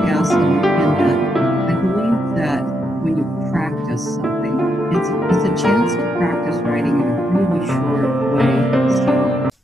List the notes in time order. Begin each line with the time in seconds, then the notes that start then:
Already playing: G2 D3 G3 A#3 D4 E4
0.14 D3
0.30 G2 F4
0.51 D3
0.63 G4
0.68 G3
0.84 A#3
0.99 F4
1.04 G3
1.21 D3
1.35 C3 E4
1.57 G3
1.75 C3
1.95 G3
2.12 C3
2.31 G3
2.48 C3
2.66 G3
2.83 C3
3.00 G3
3.18 C3
3.36 G3
3.53 D3
3.71 A3
3.90 D3
4.06 A3
4.23 D3 E4
4.41 A3
4.59 D3 F4
4.79 A3
4.94 D3 G4
5.13 A3
5.22 A#4
5.29 D3 A4
5.47 A3
5.63 A#2 A#4
5.81 F3
5.98 D4
6.15 F4
6.32 D4
6.48 F3
6.65 A#2
6.83 F3
7.00 D4
7.18 F4
7.35 D4
7.51 F3
7.69 C3
7.87 A3
8.03 C4
8.21 A4
8.38 C3 A#3
8.56 G3
8.73 C3 C4
8.90 G3
9.08 C3 D4
9.26 G3
9.44 C3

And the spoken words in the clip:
Gasem in that I believe that when you practice something. It's it's a chance to practice writing in a really short way, so